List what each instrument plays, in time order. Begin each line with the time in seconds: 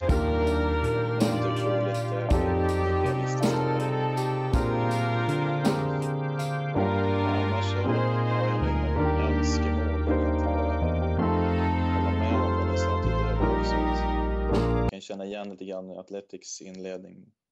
Already playing: grand piano C4 D4 F4 G#4 A#4
0.08 tine electric piano D#2, grand piano D#3 A#3 D4 F4 G4 A#4, string section D4 A#4, alto saxophone A#4, tonewheel organ F5 G5, kick, closed hi-hat, tambourine
0.12 string section G4
0.47 closed hi-hat, tambourine
0.83 tine electric piano A#2, closed hi-hat
1.18 grand piano D4 D#4 F4 G4, alto saxophone D5, string section D5, snare, closed hi-hat, tambourine
1.22 string section F4 G4, grand piano A#4
1.56 closed hi-hat
1.94 closed hi-hat, tambourine
2.29 tine electric piano F2, grand piano D#4 F4 G4 A4 D5, alto saxophone G4, tonewheel organ A5, kick, closed hi-hat, tambourine
2.33 string section C4 D#4 G4
2.68 closed hi-hat, tambourine
3.05 tine electric piano C3, closed hi-hat
3.41 string section C4 D#4 A4, grand piano D#4 F4 G4 G#4 D5, alto saxophone A#4, snare, closed hi-hat, tambourine
3.51 grand piano A5
3.79 alto saxophone A4, closed hi-hat
4.17 alto saxophone G4, closed hi-hat, tambourine
4.52 tine electric piano A#2, grand piano A#2 C4 D4 G4 G#4 A#4, string section D4 F4 A#4, alto saxophone F4, tonewheel organ C5 F5 D6, kick, closed hi-hat, tambourine
4.91 closed hi-hat, tambourine
5.28 tine electric piano D3, closed hi-hat
5.63 grand piano C4 D4 G4 G#4 A#4, snare, closed hi-hat, tambourine
6.01 grand piano A#5, closed hi-hat
6.39 grand piano F5, closed hi-hat, tambourine
6.74 tine electric piano G2, grand piano G2 A#3 D4 F4 G4 A#4, string section D4 F4 A#4, tonewheel organ A#4 F5 G5 D6
7.84 grand piano A#2 C4 D4 F4 G#4 A#4, tine electric piano A#2
7.88 string section D#4 G#4 C5, grand piano D#4, tonewheel organ G#5 C6
8.25 string section C5
8.61 tine electric piano D2, string section A#4
8.96 tine electric piano D#2, grand piano D#3 A#3 D4 F4, string section A#3 D4 G4, tonewheel organ A#4 G5 D6
9.00 grand piano A#4
9.05 grand piano G4
10.07 grand piano A#3 D4 D#4 G4 C5
10.46 grand piano D5 F5
10.82 tine electric piano E2, grand piano C5 D#5
11.02 grand piano G4 A#4
11.18 tine electric piano F2, grand piano A3 C4 D#4, string section C4 D#4, tonewheel organ A4 F5 C6
11.22 grand piano F4 A4, string section A4
12.29 grand piano A3 C4 D#4 F4 G4, string section C5
12.39 grand piano A4
12.68 string section C5
13.04 tine electric piano A1, string section C5
13.40 tine electric piano A#1, grand piano A#2 G3 A#3 D#4 F4 A#4, string section D#4 G4 A#4, tonewheel organ G4 D#5 A#5
13.49 grand piano G4
14.49 tine electric piano A#1, grand piano A#2 A#3 D4 F4 G#4, tonewheel organ G#4 D6, snare
14.53 grand piano A#4, tonewheel organ F5